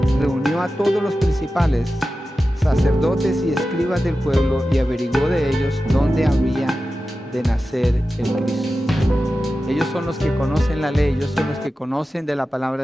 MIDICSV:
0, 0, Header, 1, 6, 480
1, 0, Start_track
1, 0, Key_signature, 0, "minor"
1, 0, Tempo, 779221
1, 1714, Time_signature, 4, 2, 24, 8
1, 7189, End_track
2, 0, Start_track
2, 0, Title_t, "Nylon-string guitar"
2, 0, Program_c, 0, 24
2, 0, Note_on_c, 0, 67, 79
2, 258, Note_off_c, 0, 67, 0
2, 531, Note_on_c, 0, 67, 107
2, 1458, Note_off_c, 0, 67, 0
2, 2214, Note_on_c, 0, 71, 98
2, 2684, Note_off_c, 0, 71, 0
2, 2687, Note_on_c, 0, 72, 107
2, 3165, Note_off_c, 0, 72, 0
2, 3167, Note_on_c, 0, 69, 84
2, 3400, Note_off_c, 0, 69, 0
2, 3408, Note_on_c, 0, 69, 87
2, 3857, Note_off_c, 0, 69, 0
2, 6290, Note_on_c, 0, 55, 90
2, 6506, Note_off_c, 0, 55, 0
2, 6526, Note_on_c, 0, 59, 104
2, 6999, Note_off_c, 0, 59, 0
2, 7001, Note_on_c, 0, 57, 90
2, 7189, Note_off_c, 0, 57, 0
2, 7189, End_track
3, 0, Start_track
3, 0, Title_t, "Upright piano"
3, 0, Program_c, 1, 0
3, 0, Control_c, 1, 64, 127
3, 0, Note_on_c, 1, 45, 66
3, 0, Note_on_c, 1, 55, 60
3, 0, Note_on_c, 1, 60, 62
3, 0, Note_on_c, 1, 71, 76
3, 1672, Note_off_c, 1, 45, 0
3, 1676, Note_on_c, 1, 57, 79
3, 1686, Note_off_c, 1, 55, 0
3, 1699, Note_off_c, 1, 60, 0
3, 1701, Note_on_c, 1, 55, 75
3, 1713, Note_off_c, 1, 71, 0
3, 1728, Note_on_c, 1, 60, 67
3, 1755, Note_on_c, 1, 69, 90
3, 3590, Note_off_c, 1, 57, 0
3, 3603, Note_off_c, 1, 55, 0
3, 3607, Note_on_c, 1, 45, 66
3, 3617, Note_off_c, 1, 60, 0
3, 3630, Note_off_c, 1, 69, 0
3, 3633, Note_on_c, 1, 55, 64
3, 3660, Note_on_c, 1, 60, 57
3, 3688, Note_on_c, 1, 63, 59
3, 3711, Note_off_c, 1, 63, 0
3, 3727, Note_on_c, 1, 64, 73
3, 5036, Note_off_c, 1, 45, 0
3, 5049, Note_off_c, 1, 55, 0
3, 5063, Note_off_c, 1, 60, 0
3, 5064, Note_on_c, 1, 45, 63
3, 5076, Note_on_c, 1, 55, 55
3, 5089, Note_on_c, 1, 60, 51
3, 5096, Note_off_c, 1, 64, 0
3, 5102, Note_on_c, 1, 71, 55
3, 5138, Note_off_c, 1, 71, 0
3, 5142, Note_on_c, 1, 72, 59
3, 5517, Note_off_c, 1, 45, 0
3, 5526, Note_on_c, 1, 45, 75
3, 5541, Note_off_c, 1, 55, 0
3, 5551, Note_on_c, 1, 55, 73
3, 5562, Note_off_c, 1, 60, 0
3, 5563, Control_c, 1, 64, 0
3, 5577, Note_on_c, 1, 48, 72
3, 5588, Note_off_c, 1, 72, 0
3, 5603, Note_on_c, 1, 71, 93
3, 5680, Control_c, 1, 64, 127
3, 7189, Note_off_c, 1, 45, 0
3, 7189, Note_off_c, 1, 48, 0
3, 7189, Note_off_c, 1, 55, 0
3, 7189, Note_off_c, 1, 71, 0
3, 7189, End_track
4, 0, Start_track
4, 0, Title_t, "Fingered electric bass"
4, 0, Program_c, 2, 33
4, 22, Note_on_c, 2, 36, 87
4, 167, Note_off_c, 2, 36, 0
4, 988, Note_on_c, 2, 33, 90
4, 1217, Note_off_c, 2, 33, 0
4, 1620, Note_on_c, 2, 32, 77
4, 1708, Note_off_c, 2, 32, 0
4, 1718, Note_on_c, 2, 33, 102
4, 2172, Note_off_c, 2, 33, 0
4, 2438, Note_on_c, 2, 35, 98
4, 2663, Note_off_c, 2, 35, 0
4, 2674, Note_on_c, 2, 40, 94
4, 2900, Note_off_c, 2, 40, 0
4, 3159, Note_on_c, 2, 35, 97
4, 3383, Note_off_c, 2, 35, 0
4, 3399, Note_on_c, 2, 32, 92
4, 3623, Note_off_c, 2, 32, 0
4, 3639, Note_on_c, 2, 33, 103
4, 3859, Note_off_c, 2, 33, 0
4, 3863, Note_on_c, 2, 36, 90
4, 4008, Note_off_c, 2, 36, 0
4, 4830, Note_on_c, 2, 33, 86
4, 5058, Note_off_c, 2, 33, 0
4, 5471, Note_on_c, 2, 32, 80
4, 5554, Note_off_c, 2, 32, 0
4, 5561, Note_on_c, 2, 33, 92
4, 6013, Note_off_c, 2, 33, 0
4, 6285, Note_on_c, 2, 36, 93
4, 6507, Note_off_c, 2, 36, 0
4, 6749, Note_on_c, 2, 31, 88
4, 7117, Note_off_c, 2, 31, 0
4, 7189, End_track
5, 0, Start_track
5, 0, Title_t, "Muted fingered electric bass strokes"
5, 2349, Note_on_c, 9, 29, 45
5, 2411, Note_off_c, 9, 29, 0
5, 6194, Note_on_c, 9, 29, 45
5, 6255, Note_off_c, 9, 29, 0
5, 7189, End_track
6, 0, Start_track
6, 0, Title_t, "Drums"
6, 18, Note_on_c, 9, 36, 86
6, 35, Note_on_c, 9, 82, 52
6, 51, Note_on_c, 9, 42, 70
6, 79, Note_off_c, 9, 36, 0
6, 96, Note_off_c, 9, 82, 0
6, 113, Note_off_c, 9, 42, 0
6, 177, Note_on_c, 9, 82, 46
6, 238, Note_off_c, 9, 82, 0
6, 273, Note_on_c, 9, 82, 65
6, 281, Note_on_c, 9, 37, 110
6, 283, Note_on_c, 9, 42, 84
6, 334, Note_off_c, 9, 82, 0
6, 343, Note_off_c, 9, 37, 0
6, 345, Note_off_c, 9, 42, 0
6, 417, Note_on_c, 9, 82, 55
6, 479, Note_off_c, 9, 82, 0
6, 522, Note_on_c, 9, 42, 63
6, 584, Note_off_c, 9, 42, 0
6, 675, Note_on_c, 9, 82, 41
6, 737, Note_off_c, 9, 82, 0
6, 748, Note_on_c, 9, 42, 84
6, 750, Note_on_c, 9, 36, 97
6, 755, Note_on_c, 9, 82, 61
6, 809, Note_off_c, 9, 42, 0
6, 811, Note_off_c, 9, 36, 0
6, 817, Note_off_c, 9, 82, 0
6, 908, Note_on_c, 9, 82, 42
6, 970, Note_off_c, 9, 82, 0
6, 985, Note_on_c, 9, 36, 90
6, 993, Note_on_c, 9, 82, 53
6, 995, Note_on_c, 9, 42, 62
6, 1046, Note_off_c, 9, 36, 0
6, 1054, Note_off_c, 9, 82, 0
6, 1057, Note_off_c, 9, 42, 0
6, 1144, Note_on_c, 9, 82, 51
6, 1149, Note_on_c, 9, 42, 50
6, 1205, Note_off_c, 9, 82, 0
6, 1211, Note_off_c, 9, 42, 0
6, 1234, Note_on_c, 9, 82, 74
6, 1239, Note_on_c, 9, 42, 83
6, 1247, Note_on_c, 9, 37, 108
6, 1296, Note_off_c, 9, 82, 0
6, 1301, Note_off_c, 9, 42, 0
6, 1309, Note_off_c, 9, 37, 0
6, 1390, Note_on_c, 9, 82, 55
6, 1452, Note_off_c, 9, 82, 0
6, 1469, Note_on_c, 9, 36, 90
6, 1479, Note_on_c, 9, 42, 76
6, 1531, Note_off_c, 9, 36, 0
6, 1540, Note_off_c, 9, 42, 0
6, 1614, Note_on_c, 9, 36, 84
6, 1624, Note_on_c, 9, 82, 46
6, 1676, Note_off_c, 9, 36, 0
6, 1686, Note_off_c, 9, 82, 0
6, 1705, Note_on_c, 9, 82, 66
6, 1715, Note_on_c, 9, 36, 112
6, 1718, Note_on_c, 9, 42, 79
6, 1766, Note_off_c, 9, 82, 0
6, 1777, Note_off_c, 9, 36, 0
6, 1779, Note_off_c, 9, 42, 0
6, 1859, Note_on_c, 9, 82, 52
6, 1920, Note_off_c, 9, 82, 0
6, 1952, Note_on_c, 9, 82, 51
6, 1973, Note_on_c, 9, 42, 72
6, 2014, Note_off_c, 9, 82, 0
6, 2035, Note_off_c, 9, 42, 0
6, 2097, Note_on_c, 9, 82, 44
6, 2158, Note_off_c, 9, 82, 0
6, 2194, Note_on_c, 9, 82, 67
6, 2200, Note_on_c, 9, 37, 103
6, 2201, Note_on_c, 9, 42, 82
6, 2255, Note_off_c, 9, 82, 0
6, 2261, Note_off_c, 9, 37, 0
6, 2263, Note_off_c, 9, 42, 0
6, 2340, Note_on_c, 9, 82, 52
6, 2401, Note_off_c, 9, 82, 0
6, 2442, Note_on_c, 9, 42, 64
6, 2504, Note_off_c, 9, 42, 0
6, 2592, Note_on_c, 9, 82, 42
6, 2654, Note_off_c, 9, 82, 0
6, 2671, Note_on_c, 9, 36, 88
6, 2671, Note_on_c, 9, 42, 85
6, 2674, Note_on_c, 9, 82, 60
6, 2732, Note_off_c, 9, 36, 0
6, 2733, Note_off_c, 9, 42, 0
6, 2735, Note_off_c, 9, 82, 0
6, 2827, Note_on_c, 9, 82, 41
6, 2889, Note_off_c, 9, 82, 0
6, 2906, Note_on_c, 9, 36, 90
6, 2915, Note_on_c, 9, 82, 54
6, 2917, Note_on_c, 9, 42, 63
6, 2968, Note_off_c, 9, 36, 0
6, 2976, Note_off_c, 9, 82, 0
6, 2979, Note_off_c, 9, 42, 0
6, 3064, Note_on_c, 9, 82, 52
6, 3072, Note_on_c, 9, 42, 54
6, 3126, Note_off_c, 9, 82, 0
6, 3134, Note_off_c, 9, 42, 0
6, 3155, Note_on_c, 9, 82, 74
6, 3163, Note_on_c, 9, 42, 89
6, 3170, Note_on_c, 9, 37, 109
6, 3216, Note_off_c, 9, 82, 0
6, 3225, Note_off_c, 9, 42, 0
6, 3232, Note_off_c, 9, 37, 0
6, 3307, Note_on_c, 9, 82, 53
6, 3369, Note_off_c, 9, 82, 0
6, 3400, Note_on_c, 9, 42, 75
6, 3462, Note_off_c, 9, 42, 0
6, 3546, Note_on_c, 9, 82, 49
6, 3607, Note_off_c, 9, 82, 0
6, 3623, Note_on_c, 9, 82, 61
6, 3636, Note_on_c, 9, 36, 116
6, 3637, Note_on_c, 9, 42, 76
6, 3685, Note_off_c, 9, 82, 0
6, 3697, Note_off_c, 9, 36, 0
6, 3699, Note_off_c, 9, 42, 0
6, 3776, Note_on_c, 9, 82, 52
6, 3837, Note_off_c, 9, 82, 0
6, 3859, Note_on_c, 9, 36, 92
6, 3874, Note_on_c, 9, 82, 51
6, 3892, Note_on_c, 9, 42, 72
6, 3920, Note_off_c, 9, 36, 0
6, 3936, Note_off_c, 9, 82, 0
6, 3954, Note_off_c, 9, 42, 0
6, 4018, Note_on_c, 9, 82, 45
6, 4038, Note_on_c, 9, 37, 36
6, 4080, Note_off_c, 9, 82, 0
6, 4099, Note_off_c, 9, 37, 0
6, 4111, Note_on_c, 9, 82, 71
6, 4121, Note_on_c, 9, 37, 111
6, 4123, Note_on_c, 9, 42, 83
6, 4173, Note_off_c, 9, 82, 0
6, 4183, Note_off_c, 9, 37, 0
6, 4185, Note_off_c, 9, 42, 0
6, 4259, Note_on_c, 9, 82, 49
6, 4321, Note_off_c, 9, 82, 0
6, 4363, Note_on_c, 9, 42, 61
6, 4424, Note_off_c, 9, 42, 0
6, 4514, Note_on_c, 9, 82, 40
6, 4575, Note_off_c, 9, 82, 0
6, 4587, Note_on_c, 9, 42, 80
6, 4591, Note_on_c, 9, 36, 97
6, 4592, Note_on_c, 9, 82, 62
6, 4649, Note_off_c, 9, 42, 0
6, 4652, Note_off_c, 9, 36, 0
6, 4653, Note_off_c, 9, 82, 0
6, 4750, Note_on_c, 9, 82, 42
6, 4811, Note_off_c, 9, 82, 0
6, 4826, Note_on_c, 9, 36, 96
6, 4833, Note_on_c, 9, 82, 54
6, 4835, Note_on_c, 9, 42, 62
6, 4888, Note_off_c, 9, 36, 0
6, 4895, Note_off_c, 9, 82, 0
6, 4897, Note_off_c, 9, 42, 0
6, 4982, Note_on_c, 9, 82, 53
6, 4993, Note_on_c, 9, 42, 51
6, 5044, Note_off_c, 9, 82, 0
6, 5054, Note_off_c, 9, 42, 0
6, 5074, Note_on_c, 9, 82, 74
6, 5083, Note_on_c, 9, 42, 90
6, 5136, Note_off_c, 9, 82, 0
6, 5144, Note_off_c, 9, 42, 0
6, 5223, Note_on_c, 9, 42, 54
6, 5228, Note_on_c, 9, 82, 53
6, 5284, Note_off_c, 9, 42, 0
6, 5290, Note_off_c, 9, 82, 0
6, 5320, Note_on_c, 9, 46, 52
6, 5382, Note_off_c, 9, 46, 0
6, 5462, Note_on_c, 9, 82, 47
6, 5476, Note_on_c, 9, 38, 83
6, 5523, Note_off_c, 9, 82, 0
6, 5537, Note_off_c, 9, 38, 0
6, 5543, Note_on_c, 9, 82, 63
6, 5557, Note_on_c, 9, 36, 113
6, 5558, Note_on_c, 9, 42, 74
6, 5604, Note_off_c, 9, 82, 0
6, 5618, Note_off_c, 9, 36, 0
6, 5619, Note_off_c, 9, 42, 0
6, 5698, Note_on_c, 9, 82, 53
6, 5759, Note_off_c, 9, 82, 0
6, 5815, Note_on_c, 9, 42, 67
6, 5877, Note_off_c, 9, 42, 0
6, 5931, Note_on_c, 9, 82, 46
6, 5993, Note_off_c, 9, 82, 0
6, 6031, Note_on_c, 9, 82, 66
6, 6044, Note_on_c, 9, 37, 103
6, 6046, Note_on_c, 9, 42, 86
6, 6092, Note_off_c, 9, 82, 0
6, 6105, Note_off_c, 9, 37, 0
6, 6107, Note_off_c, 9, 42, 0
6, 6173, Note_on_c, 9, 82, 49
6, 6235, Note_off_c, 9, 82, 0
6, 6266, Note_on_c, 9, 82, 54
6, 6284, Note_on_c, 9, 42, 65
6, 6327, Note_off_c, 9, 82, 0
6, 6346, Note_off_c, 9, 42, 0
6, 6423, Note_on_c, 9, 82, 40
6, 6485, Note_off_c, 9, 82, 0
6, 6507, Note_on_c, 9, 42, 86
6, 6509, Note_on_c, 9, 82, 60
6, 6510, Note_on_c, 9, 36, 89
6, 6568, Note_off_c, 9, 42, 0
6, 6570, Note_off_c, 9, 82, 0
6, 6572, Note_off_c, 9, 36, 0
6, 6661, Note_on_c, 9, 82, 38
6, 6722, Note_off_c, 9, 82, 0
6, 6745, Note_on_c, 9, 36, 88
6, 6750, Note_on_c, 9, 82, 54
6, 6754, Note_on_c, 9, 42, 58
6, 6807, Note_off_c, 9, 36, 0
6, 6811, Note_off_c, 9, 82, 0
6, 6816, Note_off_c, 9, 42, 0
6, 6901, Note_on_c, 9, 82, 52
6, 6908, Note_on_c, 9, 42, 51
6, 6963, Note_off_c, 9, 82, 0
6, 6970, Note_off_c, 9, 42, 0
6, 6996, Note_on_c, 9, 82, 73
6, 7001, Note_on_c, 9, 42, 88
6, 7009, Note_on_c, 9, 37, 103
6, 7058, Note_off_c, 9, 82, 0
6, 7063, Note_off_c, 9, 42, 0
6, 7070, Note_off_c, 9, 37, 0
6, 7152, Note_on_c, 9, 82, 56
6, 7189, Note_off_c, 9, 82, 0
6, 7189, End_track
0, 0, End_of_file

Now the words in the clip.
reunió a todos los principales, sacerdotes y escribas del pueblo y averiguó de ellos dónde habría de nacer el Cristo. Ellos son los que conocen la ley, ellos son los que conocen de la palabra